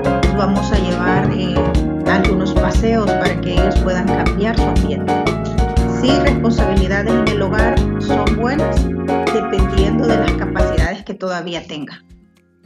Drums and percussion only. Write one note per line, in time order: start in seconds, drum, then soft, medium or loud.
0.04 closed hi-hat medium
0.23 kick medium
0.23 cross-stick loud
0.23 closed hi-hat medium
0.55 closed hi-hat medium
0.74 kick loud
0.74 snare soft
0.90 snare soft
1.16 high tom medium
1.25 mid tom medium
1.56 floor tom medium
1.65 floor tom medium
1.75 kick loud
1.75 closed hi-hat medium
2.06 closed hi-hat medium
2.24 kick medium
2.24 cross-stick loud
2.24 closed hi-hat medium
2.56 kick medium
2.56 closed hi-hat medium
2.73 kick medium
2.73 closed hi-hat medium
3.07 cross-stick soft
3.07 closed hi-hat medium
3.25 cross-stick loud
3.25 closed hi-hat medium
3.57 kick medium
3.57 closed hi-hat medium
3.76 kick loud
3.76 closed hi-hat medium
4.07 closed hi-hat medium
4.26 kick medium
4.26 cross-stick loud
4.26 closed hi-hat medium
4.58 kick medium
4.58 closed hi-hat medium
4.76 kick medium
4.76 closed hi-hat medium
5.08 cross-stick soft
5.08 closed hi-hat medium
5.27 cross-stick loud
5.27 closed hi-hat medium
5.58 kick medium
5.58 closed hi-hat medium
5.68 cross-stick soft
5.76 kick loud
5.76 closed hi-hat medium
6.07 closed hi-hat medium
6.27 kick medium
6.27 cross-stick loud
6.27 closed hi-hat medium
6.58 kick medium
6.58 closed hi-hat medium
6.76 kick medium
6.76 closed hi-hat medium
7.08 cross-stick soft
7.08 closed hi-hat medium
7.27 cross-stick loud
7.27 closed hi-hat medium
7.58 kick medium
7.58 closed hi-hat medium
7.77 kick loud
7.77 closed hi-hat medium
8.09 closed hi-hat medium
8.27 kick medium
8.27 cross-stick loud
8.27 closed hi-hat medium
8.58 closed hi-hat medium
8.76 kick loud
8.76 closed hi-hat medium
9.08 closed hi-hat medium
9.27 cross-stick medium
9.27 closed hi-hat medium
9.58 kick medium
9.58 closed hi-hat medium
9.69 cross-stick soft
9.77 kick loud
9.77 closed hi-hat medium
10.09 closed hi-hat medium
10.28 kick medium
10.28 cross-stick loud
10.28 closed hi-hat medium
10.59 kick medium
10.59 closed hi-hat medium
10.77 kick loud
10.77 closed hi-hat medium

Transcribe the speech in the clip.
Los vamos a llevar eh, algunos paseos para que ellos puedan cambiar su ambiente. Sí, responsabilidades en el hogar son buenas dependiendo de las capacidades que todavía tenga.